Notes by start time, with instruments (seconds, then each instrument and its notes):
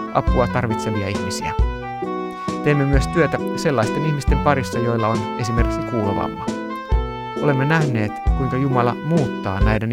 0.07 bandoneon E4
0.27 upright piano F#2, bandoneon C5, kick, closed hi-hat
0.49 bandoneon B4
0.70 upright piano A3 C4 F#4 A4, bandoneon A4, closed hi-hat
0.94 bandoneon C5
1.14 upright piano A3 C4 F#4 A4, bandoneon B4, snare, closed hi-hat
1.41 bandoneon A4
1.58 upright piano B2, bandoneon B4, kick, closed hi-hat
1.82 bandoneon G4
2.02 upright piano F#3 B3 D#4 F#4, bandoneon F#4, closed hi-hat
2.47 upright piano F#3 B3 D#4 F#4, snare, closed hi-hat
2.72 bandoneon G4
2.93 upright piano E2, kick, closed hi-hat
2.97 bandoneon F#4
3.38 upright piano G3 B3 E4 F#4, bandoneon B4, closed hi-hat
3.83 upright piano G3 B3 E4 F#4, bandoneon B4, snare, closed hi-hat
4.19 bandoneon G4
4.27 upright piano F#2, bandoneon A4, kick, closed hi-hat
4.46 bandoneon C5
4.51 bandoneon B4
4.71 upright piano A3 C4 F#4 A4, bandoneon C5, closed hi-hat
4.98 bandoneon C5
5.13 upright piano A3 C4 F#4 A4, bandoneon A4, snare, closed hi-hat
5.40 bandoneon F#4
5.57 upright piano A2, bandoneon E4, kick, closed hi-hat
6.02 upright piano A3 C4 E4 A4, bandoneon A4, closed hi-hat
6.35 bandoneon A4
6.46 upright piano A3 C4 E4 A4, bandoneon B4, snare, closed hi-hat
6.69 bandoneon C5
6.89 upright piano B2, bandoneon A4, kick, closed hi-hat
7.35 upright piano A3 B3 D#4 F#4, closed hi-hat
7.79 upright piano A3 B3 D#4 F#4, snare, closed hi-hat
8.08 bandoneon G4
8.25 upright piano E2, bandoneon F#4, kick, closed hi-hat
8.70 upright piano G3 B3 E4 F#4, bandoneon B4, closed hi-hat
9.14 upright piano G3 B3 E4 F#4, bandoneon B4, snare, closed hi-hat
9.60 upright piano C3, bandoneon C5, kick, closed hi-hat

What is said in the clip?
apua tarvitsevia ihmisiä. Teemme myös työtä sellaisten ihmisten parissa, joilla on esimerkiksi kuulovamma. Olemme nähneet, kuinka Jumala muuttaa näiden